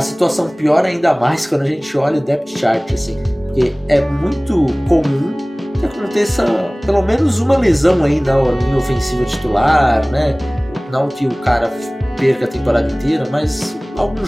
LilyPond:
<<
  \new Staff \with { instrumentName = "Ambient pad" } { \time 4/4 \key fis \minor \tempo 4 = 84 << { r1 | gis''1~ | gis''1 | fis''1~ |
fis''1 | } \\ { r1 | <a fis'>1~ | <a fis'>1~ | <a fis'>1~ |
<a fis'>1 | } >> }
  \new Staff \with { instrumentName = "Vibraphone" } { \time 4/4 \key fis \minor <a cis' fis' gis'>2~ <a cis' fis' gis'>8 <a cis' fis' a'>4 <a cis' fis' gis'>8 | <a fis' gis' cis''>2. <a cis' fis' gis'>4 | <a cis' fis' gis'>2. <a cis' fis' gis'>4 | <a fis' gis' cis''>2. <a cis' fis' gis'>4 |
<a cis' fis' gis'>2. <a cis' fis' gis'>4 | }
  \new Staff \with { instrumentName = "Cello" } { \time 4/4 \key fis \minor r1 | r4. d'8 cis'2 | b4. a4 r4 fis'8~ | fis'4. d'8 cis'8 b4 r8 |
a8. b8. cis'8 a4. r8 | }
  \new Staff \with { instrumentName = "Detuned saw bass" } { \clef bass \time 4/4 \key fis \minor r1 | fis,,4. cis,4 cis,16 r4 r16 | r4. cis,8 fis,8 b,,16 cis,8. fis,,8 | fis,,4. cis,4 cis,16 r4 r16 |
r4. cis,8 fis,,16 r4 r16 e,,8 | }
  \new DrumStaff \with { instrumentName = "Drums" } \drummode { \time 4/4 r4 r4 r4 r8 sn16 sn16 | <hh bd>16 hh16 <hh bd>8 <hh sn>8 hh8 hh8 <hh sn>16 bd16 <hh sn>8 hh16 sn16 | <hh bd>16 hh16 hh16 bd16 <hh sn>8 hh8 hh16 hh16 hh16 bd16 <hh sn>16 sn16 hh16 sn16 | <hh bd>16 hh16 <hh bd>8 <hh sn>8 hh8 hh8 <hh sn>16 bd16 <hh sn>8 hh16 sn16 |
<hh bd>16 hh16 hh16 bd16 <hh sn>8 hh8 hh16 hh16 hh16 bd16 <hh sn>16 sn16 hh16 sn16 | }
>>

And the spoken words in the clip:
situação piora ainda mais quando a gente olha o depth chart, assim. Porque é muito comum que aconteça pelo menos uma lesão aí na linha ofensiva titular, né? Não que o cara perca a temporada inteira, mas alguns